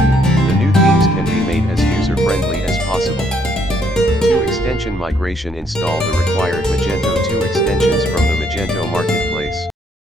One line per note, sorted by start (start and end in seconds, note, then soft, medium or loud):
0.00 0.37 C2 medium
0.00 0.47 C3 loud
0.00 0.11 G5 medium
0.12 0.23 A#5 loud
0.23 0.37 E3 medium
0.23 0.37 G3 loud
0.23 0.38 C4 medium
0.23 0.36 E4 medium
0.23 0.36 A5 medium
0.37 0.50 C4 soft
0.37 0.49 E4 medium
0.37 0.48 C6 loud
0.48 0.71 A#1 medium
0.48 0.98 G2 medium
0.48 0.62 A#5 medium
0.62 0.74 D5 medium
0.74 0.97 C2 medium
0.74 0.99 E3 loud
0.74 0.99 G3 loud
0.74 1.00 C4 medium
0.74 1.00 E4 loud
0.74 0.88 G5 loud
0.88 1.12 D6 loud
1.00 1.20 D2 medium
1.00 1.25 D3 loud
1.26 1.48 F2 medium
1.26 1.39 D3 medium
1.26 1.40 A3 medium
1.26 1.40 D4 loud
1.26 1.39 F4 loud
1.40 1.52 D4 soft
1.40 1.51 F4 medium
1.52 1.73 E2 medium
1.52 2.01 A2 medium
1.77 1.99 D2 medium
1.77 1.90 D3 loud
1.77 1.91 A3 medium
1.77 1.91 D4 loud
1.77 1.90 F4 loud
1.91 2.03 D4 soft
1.91 2.02 F4 medium
2.02 2.42 C2 loud
2.17 2.29 A#4 medium
2.29 2.42 C5 medium
2.42 2.53 D#5 medium
2.54 2.93 G1 medium
2.54 2.67 E5 medium
2.68 2.80 F5 loud
2.80 2.93 D5 medium
2.94 3.05 A#4 medium
3.05 3.45 C2 loud
3.05 3.19 C5 medium
3.19 3.31 E5 medium
3.31 3.44 G5 loud
3.45 3.56 F5 loud
3.56 3.96 G1 medium
3.56 3.70 E5 medium
3.70 3.81 D5 loud
3.82 3.96 C5 medium
3.96 4.07 A#4 medium
4.07 4.47 D2 loud
4.07 4.21 A4 medium
4.21 4.34 A#4 medium
4.34 4.47 G4 medium
4.48 5.07 F4 medium
4.59 4.98 A1 medium
5.10 5.50 D2 loud
5.62 6.01 A1 medium
5.75 5.87 A#4 loud
5.87 6.00 C5 medium
6.00 6.13 D5 loud
6.13 6.52 F2 medium
6.13 6.26 C5 medium
6.27 6.38 A#4 loud
6.39 6.52 A4 medium
6.53 6.64 G4 medium
6.64 7.03 C2 medium
6.64 6.78 A4 medium
6.78 6.90 A#4 loud
6.90 7.03 C5 medium
7.03 7.15 C#5 loud
7.15 7.55 F2 loud
7.15 7.29 C5 medium
7.29 7.40 A#4 medium
7.41 7.54 A4 medium
7.55 7.66 G4 medium
7.66 8.06 C2 medium
7.66 7.80 A4 medium
7.80 7.92 A#4 loud
7.92 8.05 D5 medium
8.06 8.17 E5 loud
8.17 8.57 D2 loud
8.17 8.54 F5 loud
8.57 8.69 E5 medium
8.69 9.08 A1 medium
8.69 8.83 D5 medium
8.83 8.94 F4 medium
8.95 9.08 A4 medium
9.09 9.68 F5 loud
9.20 9.40 D2 medium
9.46 9.68 F2 medium